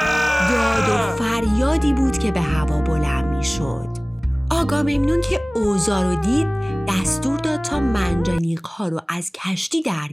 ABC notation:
X:1
M:4/4
L:1/16
Q:"Swing 16ths" 1/4=86
K:Dblyd
V:1 name="Flugelhorn"
B d3 c B3 A3 G3 F2- | F8 z4 c3 B | A3 G4 z (3E2 =E2 F2 (3G2 G2 =B2 |]
V:2 name="Vibraphone"
z4 [F,DEB]6 [F,DEB]4 [G,CEB]2- | [G,CEB]4 z6 [G,CEB]2 z4 | z6 [F,DEB]2 z4 [G,C=EB]4 |]
V:3 name="Upright bass" clef=bass
D,,4 A,,,4 C,,4 D,,2 C,,2- | C,,4 B,,,4 C,,2 A,,,2 G,,,2 =D,,2 | D,,4 A,,,4 B,,,4 C,,2 _G,,,2 |]